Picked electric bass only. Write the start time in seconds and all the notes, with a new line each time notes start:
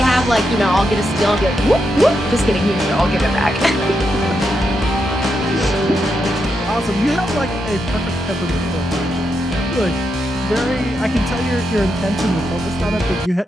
Already playing: F1
0.16 F1
0.36 F1
0.58 D2
0.77 F1
0.98 D2
1.19 F#1
1.58 G1
1.79 G1
2.00 G1
2.20 F1
2.39 G1
2.60 F2
2.80 D2
3.20 C2
3.40 C2
3.62 C2
3.82 A1
4.01 G1
4.22 F2
4.42 B1
4.82 C2
5.03 C2
5.23 C2
5.43 A1
5.64 G1
5.84 F2
6.05 A1
6.45 A#1
6.86 A#1
7.06 A#1
7.28 F1
7.47 A#1
7.67 E1
7.88 F1
8.09 F1
8.50 F1
8.70 F1
8.91 C2
9.11 F1
9.32 F1
9.53 C2
9.73 C2
10.14 C2
10.35 C2
10.56 G1
10.76 C2
10.96 E2
11.17 F1
11.36 F1
11.78 F1
11.99 F1
12.20 C2
12.40 F1
12.61 F1
13.01 A#1